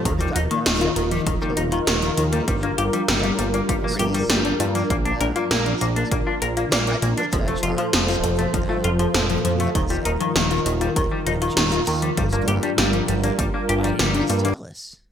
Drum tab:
HH |xxxxxxxxx-xxxxxx|xxxxxxxxx-xxxxxx|xxxxxxxxx-xxxxxx|xxxxxxxxx-xxxxxx|
SD |----o-------o---|----o-------o---|----o-------o---|----o-------o---|
BD |o-------o-------|o-------o-------|o-------o-------|o-------o-------|

HH |xxxxxxxxx-xxxxxx|xxxxxxxxx-xxxxxx|
SD |----o-------o---|----o-------o---|
BD |o-------o-------|o-------o-------|